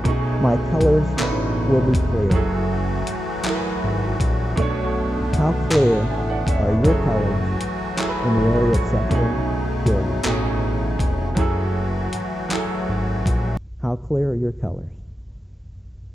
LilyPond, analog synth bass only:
\new Staff \with { instrumentName = "Analog synth bass" } { \clef bass \time 6/8 \key fis \minor \tempo 4. = 53 b,,4. a,,4 eis,,8 | fis,,4 gis,,8 r8 gis,,8 ais,,8 | b,,4. a,,4 eis,,8 | fis,,4 gis,,8 r8 gis,,8 ais,,8 |
b,,4. a,,4 eis,,8 | fis,,4 gis,,8 r8 gis,,8 ais,,8 | }